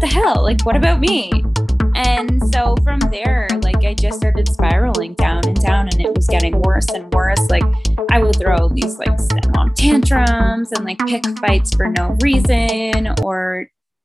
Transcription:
0.11 analog synth bass A1, closed hi-hat
0.23 synth pluck A4
0.35 kick
0.48 analog synth bass C2, synth pluck A3
0.59 closed hi-hat
0.72 analog synth bass A1, synth pluck G3
0.83 kick
0.96 analog synth bass A1
1.07 synth pluck A3, closed hi-hat
1.32 analog synth bass A1, synth pluck A3, kick
1.45 analog synth bass A1
1.56 analog synth bass A2, synth pluck A4, closed hi-hat
1.69 analog synth bass C2, closed hi-hat
1.80 synth pluck A3, kick
2.04 analog synth bass A1, closed hi-hat
2.17 synth pluck A4
2.28 kick
2.41 analog synth bass C2, synth pluck A3
2.53 closed hi-hat
2.66 analog synth bass A1, synth pluck G3
2.77 kick
2.90 analog synth bass A1
3.01 analog synth bass E1, synth pluck A3, closed hi-hat
3.25 synth pluck A3, kick
3.49 synth pluck A3, closed hi-hat
3.62 analog synth bass A1, closed hi-hat
3.74 synth pluck A3, kick
3.98 analog synth bass A1, closed hi-hat
4.11 synth pluck A3
4.22 kick
4.35 analog synth bass C2, synth pluck A3
4.46 closed hi-hat
4.59 analog synth bass A1, synth pluck G3
4.70 kick
4.83 analog synth bass A1
4.95 synth pluck A3, closed hi-hat
5.19 analog synth bass A1, synth pluck A3, kick
5.32 analog synth bass A1
5.43 analog synth bass A2, synth pluck A4, closed hi-hat
5.56 analog synth bass C2, closed hi-hat
5.67 synth pluck A3, kick
5.91 analog synth bass A1, closed hi-hat
6.04 synth pluck A3
6.16 kick
6.29 analog synth bass C2, synth pluck A3
6.40 closed hi-hat
6.53 analog synth bass A1, synth pluck G3
6.64 kick
6.77 analog synth bass A1
6.88 synth pluck A3, closed hi-hat
7.12 analog synth bass A1, synth pluck A3, kick
7.25 analog synth bass A1
7.37 analog synth bass A2, synth pluck A4, closed hi-hat
7.50 analog synth bass C2, closed hi-hat
7.61 synth pluck A3, kick
7.85 analog synth bass A1, closed hi-hat
7.98 synth pluck A3
8.09 kick
8.22 analog synth bass C2, synth pluck A3
8.33 closed hi-hat
8.46 analog synth bass A1, synth pluck G3
8.58 kick
8.70 analog synth bass A1
8.82 synth pluck A3, closed hi-hat
9.06 analog synth bass A1, synth pluck A3, kick
9.19 analog synth bass A1
9.30 analog synth bass A2, synth pluck A4, closed hi-hat
9.43 analog synth bass C2, closed hi-hat
9.54 synth pluck A3, kick
9.79 analog synth bass A1, closed hi-hat
9.92 synth pluck A3
10.03 kick
10.16 analog synth bass C2, synth pluck A3
10.27 closed hi-hat
10.40 analog synth bass A1, synth pluck G3
10.75 synth pluck A3, closed hi-hat
10.99 synth pluck B3, closed hi-hat
11.24 synth pluck A3, closed hi-hat
11.37 closed hi-hat
11.48 synth pluck A3, kick
11.72 analog synth bass A1, closed hi-hat
11.85 synth pluck A3
11.96 finger snap, kick
12.09 analog synth bass C2, synth pluck A3
12.20 closed hi-hat
12.33 analog synth bass A1, synth pluck G3
12.45 kick
12.58 analog synth bass A1
12.69 synth pluck A3, closed hi-hat
12.93 analog synth bass A1, synth pluck A3, finger snap, kick
13.06 analog synth bass A1
13.17 analog synth bass A2, synth pluck A4, closed hi-hat

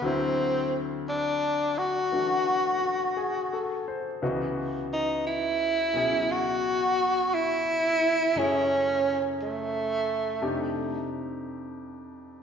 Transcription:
0.01 grand piano D2 D3 F#3 C4, tenor saxophone C4
0.06 grand piano E4
1.09 tenor saxophone D4
1.78 tenor saxophone F#4
2.12 grand piano E3 A3 D4 F#4
2.82 grand piano F#4
3.17 grand piano G#4
3.53 grand piano A4
3.88 grand piano C5
4.22 grand piano C#2 C#3 E3 B3 F#4 D#5
4.93 tenor saxophone D#4
5.27 tenor saxophone E4
5.94 grand piano B2 F#3 C#4 E4 G#4
6.32 tenor saxophone F#4
7.34 tenor saxophone E4
8.35 grand piano F#2 C#3 A3 E4, tenor saxophone C#4
8.39 grand piano G#4
9.42 tenor saxophone A3
10.41 grand piano F2 C3 A3 D4 D#4 G4

